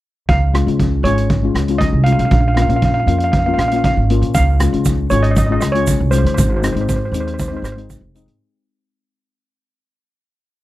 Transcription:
0.29 C#2 F5, kick, closed hi-hat
0.53 G#3 C#4 F4, cross-stick, closed hi-hat
0.67 C#2 G#3 C#4 F4, closed hi-hat
0.80 kick, closed hi-hat
1.03 G#1 G#3 C#4 F4 C#5, closed hi-hat
1.18 closed hi-hat
1.30 kick, closed hi-hat
1.43 G#3 C#4 F4
1.54 C#2, cross-stick, closed hi-hat
1.68 G#3 C#4 F4, closed hi-hat
1.78 D#5, kick, closed hi-hat
1.93 C2
2.04 G#3 C#4 F5, closed hi-hat
2.08 F4
2.12 F5
2.19 B1 F5, closed hi-hat
2.25 F5
2.31 A#1 F5, kick, closed hi-hat
2.41 F5
2.48 F5
2.55 A#3 C#4 F4 F5, cross-stick, closed hi-hat
2.62 F5
2.69 A#1 A#3 C#4 F4 F5, closed hi-hat
2.76 F5
2.82 F5, kick, closed hi-hat
2.94 F5
3.00 F5
3.07 F2 A#3 C#4 F4 F5, closed hi-hat
3.19 F5, closed hi-hat
3.24 F5
3.32 F5, kick, closed hi-hat
3.39 F5
3.46 A#3 C#4 F4 F5
3.54 F5
3.58 A#1 F5, cross-stick, closed hi-hat
3.68 F5, closed hi-hat
3.73 A#3 C#4 F4 F5
3.84 F5, kick, closed hi-hat
3.97 G#1
4.10 A#3 C#4 F4, closed hi-hat
4.22 A#2, closed hi-hat
4.34 C#2 F5, kick, closed hi-hat, shaker
4.60 G#3 C#4 F4, cross-stick, closed hi-hat, shaker
4.73 C#2 G#3 C#4 F4, closed hi-hat
4.85 kick, closed hi-hat, shaker
5.10 G#1 G#3 C#4 F4 C#5, closed hi-hat, shaker
5.23 D#5, closed hi-hat
5.31 D#5
5.36 D#5, kick, closed hi-hat, shaker
5.47 G#3 C#4 D#5
5.51 F4 D#5
5.61 C#2 D#5, cross-stick, closed hi-hat, shaker
5.72 G#3 C#4 F4 C#5, closed hi-hat
5.87 kick, closed hi-hat, shaker
6.00 C2
6.11 G#3 C#4 F4 C5, closed hi-hat, shaker
6.18 C5
6.24 C#3 C5, closed hi-hat
6.34 G#1 C5, shaker
6.38 C5, kick, closed hi-hat
6.50 C5
6.57 C5
6.62 G#3 C4 D#4 C5, cross-stick, closed hi-hat, shaker
6.72 G#1 G#3 C4 C5, closed hi-hat
6.77 D#4 C5
6.89 C5, kick, closed hi-hat, shaker
6.96 C5
7.05 C5
7.12 D#2 G#3 C4 D#4 C5, closed hi-hat, shaker
7.20 C5
7.27 C5, closed hi-hat
7.34 C5
7.39 C5, kick, closed hi-hat, shaker
7.48 G#3 C4 C5
7.53 D#4 C5
7.62 G#1 C5, cross-stick, closed hi-hat, shaker
7.72 C5
7.76 G#3 C4 D#4, closed hi-hat
7.90 kick, closed hi-hat, shaker
8.01 F1
8.15 G#3 C4 D#4, closed hi-hat, shaker
8.26 G#2, closed hi-hat

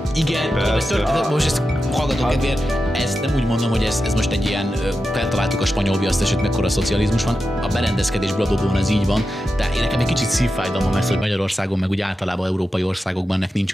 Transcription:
Already playing: D3 E3 G3 B3 D4 E4
0.05 E1 G4, kick, shaker
0.22 open hi-hat, shaker
0.34 D3 E3 G3 B3 E4 D5, open hi-hat, shaker
0.51 E1 D4
0.64 B1, shaker
0.81 open hi-hat, claves, shaker
0.91 D3 E3 G3 B3 E4, kick, open hi-hat, shaker
0.95 E4
1.22 G4, shaker
1.39 E1 B3, open hi-hat, shaker
1.52 B1 D4, open hi-hat, shaker
1.69 udu, claves
1.82 shaker
1.98 B1, kick, open hi-hat, shaker
2.11 snare, open hi-hat, shaker
2.28 G1
2.40 E1 G4, shaker
2.57 open hi-hat, shaker
2.68 D3 E3 G3 B3 E4 D5, open hi-hat, shaker
2.86 E2 D4
2.99 G1, shaker
3.16 open hi-hat, claves, shaker
3.26 D3 E3 G3 B3 E4, kick, open hi-hat, shaker
3.30 E4
3.57 G4, shaker
3.74 E1 B3, kick, open hi-hat, shaker
3.86 B1 D4, open hi-hat, shaker
4.04 udu, claves
4.17 shaker
4.33 B1, kick, open hi-hat, udu, shaker
4.46 snare, open hi-hat, shaker
4.75 E1 G4, kick, shaker
4.92 open hi-hat, shaker
5.04 D3 E3 G3 B3 E4 D5, open hi-hat, shaker
5.22 E1 D4
5.34 B1, shaker
5.51 open hi-hat, claves, shaker
5.62 D3 E3 G3 B3 E4, kick, open hi-hat, shaker
5.66 E4
5.93 G4, shaker
6.10 E1 B3, open hi-hat, shaker
6.22 B1 D4, open hi-hat, shaker
6.39 udu, claves
6.53 shaker
6.69 B1, kick, open hi-hat, shaker
6.81 snare, open hi-hat, shaker
6.98 G1
7.10 E1 E4, shaker
7.28 open hi-hat, shaker
7.39 D3 E3 G3 B3 E4 B4, open hi-hat, shaker
7.57 E4
7.70 E2, shaker
7.86 B1, open hi-hat, claves, shaker
7.97 D3 E3 G3 B3 E4 E5, kick, open hi-hat, shaker
8.28 G4, shaker
8.45 E1 B3, kick, open hi-hat, shaker
8.58 B1 D4, open hi-hat, shaker
8.74 udu, claves
8.88 shaker
9.04 B1, kick, open hi-hat, udu, shaker
9.17 snare, open hi-hat, shaker
9.46 E1 D5, kick, shaker
9.63 open hi-hat, shaker
9.74 D3 E3 G3 B3 E4 D5, open hi-hat, shaker
9.92 E1 D4
10.05 B1, shaker
10.22 open hi-hat, claves, shaker
10.32 D3 E3 G3 B3 E4, kick, open hi-hat, shaker
10.63 G4, shaker
10.80 E1 B3, open hi-hat, shaker
10.93 B1 D4, open hi-hat, shaker
11.10 udu, claves

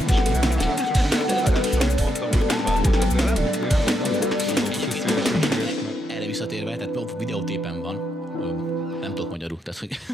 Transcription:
Already playing: E3 C4 D4 B4 C5
0.00 shaker
0.06 G1 G3 B3 D4 F#4 A4 F#5, kick, closed hi-hat, ride, shaker
0.11 A4
0.17 snare
0.26 closed hi-hat, ride, high bongo
0.35 B1, shaker
0.43 snare, closed hi-hat, ride, shaker
0.52 shaker
0.60 D1, closed hi-hat, ride, high bongo, shaker
0.69 snare
0.77 F#5, closed hi-hat, ride, shaker
0.87 high bongo
0.94 kick, closed hi-hat, open hi-hat, ride, shaker
1.04 snare
1.11 snare, closed hi-hat, ride, shaker
1.21 ride, high bongo
1.28 G3 B3 F#4 B4, closed hi-hat, ride
1.38 snare, shaker
1.44 G3 B3 F#4 B4, kick, closed hi-hat, ride, high bongo, shaker
1.49 A4
1.56 snare, ride
1.64 closed hi-hat, ride
1.73 B1, shaker
1.80 C#5, snare, closed hi-hat, ride, high bongo, shaker
1.90 shaker
1.98 D1 D5, kick, open hi-hat, ride, shaker
2.07 ride, high bongo
2.15 closed hi-hat, ride, shaker
2.30 G3 B3 F#4, kick, snare, closed hi-hat, ride, shaker
2.35 A4
2.41 high bongo
2.50 A5, snare, closed hi-hat, ride, shaker
2.58 snare
2.66 D1, closed hi-hat, ride, high bongo
2.76 shaker
2.82 G1 F#3 G3 B3 G5, kick, closed hi-hat, ride, shaker
2.87 A4
2.93 snare
3.02 closed hi-hat, ride, high bongo
3.11 B1, shaker
3.19 E5, snare, closed hi-hat, ride, shaker
3.28 high bongo, shaker
3.36 D1 D5, closed hi-hat, ride, shaker
3.45 snare
3.53 closed hi-hat, ride, shaker
3.63 high bongo
3.70 kick, closed hi-hat, open hi-hat, ride, shaker
3.80 snare
3.87 snare, closed hi-hat, ride, high bongo, shaker
3.96 ride
4.04 G3 B3 F#4 B4, closed hi-hat, ride
4.14 snare, shaker
4.20 G3 B3 F#4, closed hi-hat, ride, high bongo, shaker
4.25 A4
4.31 snare, ride
4.39 closed hi-hat, ride, shaker
4.48 snare, high bongo, shaker
4.57 snare, closed hi-hat, ride, shaker
4.66 ride, shaker
4.73 snare, open hi-hat, ride, shaker
4.83 ride, high bongo
4.91 closed hi-hat, ride, shaker
5.01 snare
5.06 G3 B3 F#4, snare, closed hi-hat, ride, high bongo, shaker
5.11 A4
5.17 snare, ride
5.25 snare, closed hi-hat, ride, shaker
5.34 snare, mid tom
5.43 snare, closed hi-hat, ride, high bongo
5.52 snare, ride, shaker
5.58 E3 C4 D4 B4, crash
5.62 B4
8.34 E3 C4 D4
8.38 B4

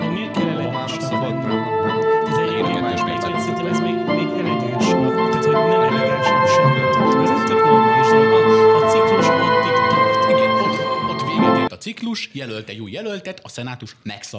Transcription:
Already playing: A1 C4 D4 D5
0.00 A3
0.35 A1 A2 E3 C4 E4 E5 B5, taiko
0.71 A1 A2 A3 B5
1.10 A1 A2 A3 B5, taiko
1.48 A1 A2 A4 A5 B5
1.85 A1 A2 B5, taiko
2.23 A1 A2 A3 B5
2.60 A1 A2 F3 C4 F4 F5 C6, taiko
2.96 A1 A2 A3 C6
3.33 A1 A2 A3 C6, taiko
3.69 A1 A2
3.74 C6
4.07 A1 A2 D4 D5 C6, taiko
4.44 A1 A2 A3 C6
4.81 A1 A2 F3 C4 A4 A5 C6, taiko
5.18 A1 A2 A3 C6
5.54 A1 A2 A3 E5 C6, taiko
5.90 A1 A2 C5 C6
6.08 taiko low
6.26 A1 A2 A5 C6, taiko
6.45 taiko low-mid
6.63 A1 A2 A3 C6, taiko mid
6.82 taiko low
6.99 A1 A2 E3 C4 A4 A5 C6, taiko
7.36 A3
7.72 A3, taiko
8.10 A2
8.28 taiko low
8.45 A2, taiko
8.82 A3 E5, taiko low
9.18 A2 E3 C4 B4 B5, taiko
9.56 A3
9.91 A3 C5 C6, taiko
10.28 A2 C5
10.46 taiko low
10.65 A2, taiko
11.02 A3, taiko low
11.38 A1 A2 F3 C4 A4 A5 C6, taiko

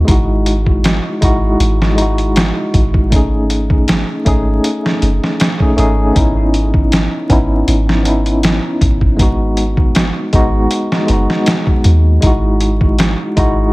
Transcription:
0.05 G#1 G#3 D#4, kick, closed hi-hat
0.09 E4 F#4
0.46 closed hi-hat
0.66 kick
0.84 snare, closed hi-hat
1.21 G#1 G#3 D#4 E4 F#4, kick, closed hi-hat
1.60 G#1, closed hi-hat
1.82 snare
1.96 G#3 D#4, closed hi-hat
2.00 E4 F#4
2.18 closed hi-hat
2.36 snare, closed hi-hat
2.74 G#1, kick, closed hi-hat
2.94 kick
3.10 A3 C#4 D#4, kick, closed hi-hat
3.16 G#4
3.50 closed hi-hat
3.70 kick
3.88 snare, closed hi-hat
4.25 G#1 A3 C#4 D#4 G#4, kick, closed hi-hat
4.64 closed hi-hat
4.86 snare
5.02 F#1, closed hi-hat
5.24 snare
5.40 snare, closed hi-hat
5.59 A3 C#4 D#4 G#4, kick
5.76 G#1 A3 C#4 D#4 G#4, closed hi-hat
6.13 G#1 B3 C#4, kick, closed hi-hat
6.17 D#4 E4
6.54 closed hi-hat
6.74 kick
6.92 snare, closed hi-hat
7.30 G#1 B3 C#4 D#4 E4, kick, closed hi-hat
7.68 G#1, closed hi-hat
7.89 snare
8.03 B3 C#4, closed hi-hat
8.07 D#4 E4
8.26 closed hi-hat
8.43 snare, closed hi-hat
8.81 G#1, kick, closed hi-hat
9.01 kick
9.17 G#3 B3 D#4, kick, closed hi-hat
9.22 F#4
9.57 closed hi-hat
9.77 kick
9.95 snare, closed hi-hat
10.33 G#1 G#3 B3 D#4 F#4, kick, closed hi-hat
10.71 closed hi-hat
10.92 snare
11.07 F#1 G#3 B3, closed hi-hat
11.11 D#4 F#4
11.30 snare
11.46 snare, closed hi-hat
11.67 kick
11.84 D#2, closed hi-hat
12.21 G#1 G#3 D#4, kick, closed hi-hat
12.25 E4 F#4
12.61 closed hi-hat
12.81 kick
12.99 snare, closed hi-hat
13.36 G#1 G#3 D#4 E4 F#4, kick, closed hi-hat

